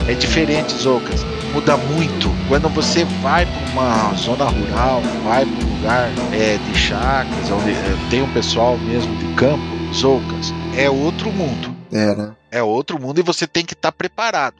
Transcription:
0.00 B2 D3 A3 D4 B4
0.25 A2 D3 A3 D4, kick, ride
0.29 D5
0.54 B2 D3 A3 D4 A4, snare, ride
0.83 D3 A3 D4, ride
1.12 A1 A2 E3 A3, kick, ride
1.40 C#2 A2 A3, ride
1.44 E3
1.68 E2 A2 E3 A3, snare, ride
1.96 F#2 A2 E3 A3, ride
2.23 F#2 A2 E3 A3, kick, ride
2.51 A2 E3 A3, kick, ride
2.81 F#2 A2 E3 A3, snare, ride
3.10 A2 E3 A3, ride
3.37 E1 E2 B2 E3 E5, kick, ride
3.64 E2 B2 E3, ride
3.93 B1 E2 B2 E3, snare, ride
4.20 C#2 E2 B2 E3, ride
4.24 D5
4.48 D2 E2 B2 E3, kick, ride
4.53 B4
4.77 B1 E2 B2 E3 D5, kick, ride
5.04 D2 E2 B2 E3 E4, snare, ride
5.34 E2 B2 E3, ride
5.61 E1 E2 B2 E3, kick, ride
5.90 G#1 E2 B2 E3, ride
6.17 B1 E2 B2, snare, ride
6.21 E3
6.46 C#2 E2 B2 E3, ride
6.74 D2 E2 B2 E3, kick, ride
7.02 E2 B2 E3, kick, ride
7.30 C#2 E2 B2 E3, snare
7.44 snare
7.57 E2 B2 E3, snare
7.71 snare
7.85 E1 E2 E4, kick, crash
7.89 B2 E3
8.98 cross-stick

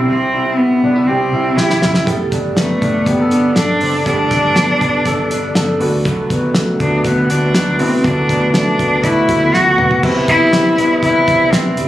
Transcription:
Already playing: C4 E4 G4
0.07 C2 C3 C4
0.34 E4
0.57 B3
0.83 C2 D4
0.96 E4
1.07 C2 C4 G4
1.33 C2 E4
1.57 C2 E4 G4, snare
1.70 snare
1.82 F#1 E4, snare
1.94 snare
2.06 G1 G3 A3 B3 D4 G4 A4, kick, closed hi-hat
2.31 B3 D4 A4, kick, closed hi-hat
2.57 A3 B3, snare, closed hi-hat
2.81 G1 B3 D4 A4, kick, closed hi-hat
3.06 G1 B3 G4, kick, closed hi-hat
3.19 A4
3.31 G1 B3 D4 A4, closed hi-hat
3.56 G1 G3 B3 D4 A4, snare, closed hi-hat
3.81 F#1 B3 C4 D4 A4, open hi-hat
3.94 D4
4.05 G1 G3 A3 B3 D4 A4, kick, closed hi-hat
4.30 B3 D4 A4, kick, snare, closed hi-hat
4.56 B3, snare, closed hi-hat
4.80 G1 B3 D4 A4, kick, closed hi-hat
5.05 G1 A4, kick, closed hi-hat
5.30 G1 B3 D4 A4, closed hi-hat
5.55 G1 G3 B3 D4 A4, snare, closed hi-hat
5.80 D2 D3 A3 B3 D4 F#4, open hi-hat
6.05 D3 F#3 A3 B3 F#4, kick, closed hi-hat
6.29 A3 B3 F#4, kick, closed hi-hat
6.55 A3, snare, closed hi-hat
6.79 D2 A3 B3 D4 F#4, kick, closed hi-hat
7.04 D2 B3 F#4, kick, closed hi-hat
7.29 D2 A3 B3 D4 F#4, closed hi-hat
7.54 D2 F#3 A3 B3 F#4, snare, closed hi-hat
7.78 C2 A3 B3 C4 D4 E4 F#4, open hi-hat
8.04 D2 D3 F#3 A3 B3 D4 F#4, kick, closed hi-hat
8.29 A3 B3 F#4, kick, closed hi-hat
8.54 A3 D4, snare, closed hi-hat
8.78 D2 A3 B3 F#4, kick, closed hi-hat
9.03 D2 E4 F#4, kick, closed hi-hat
9.28 D2 A3 B3 F#4, kick, closed hi-hat
9.42 B3
9.53 D2 F#3 A3 B3 F#4, snare
9.77 B1 A3 B3 F#4, mid tom
9.91 floor tom
10.03 C2 C3 E3 G3 B3 C4 E4 B4, kick, crash
10.28 B3 E4, kick, closed hi-hat
10.52 E3 G3 B3 E4, snare, closed hi-hat
10.77 C2 G3 B3 E4, closed hi-hat
11.02 C2 C3 E3 G3 B3 E4, kick, closed hi-hat
11.28 C2, kick, closed hi-hat
11.52 C2 E3 G3 B3 C4 E4, snare, closed hi-hat
11.77 F#1 G3 B3 E4, closed hi-hat

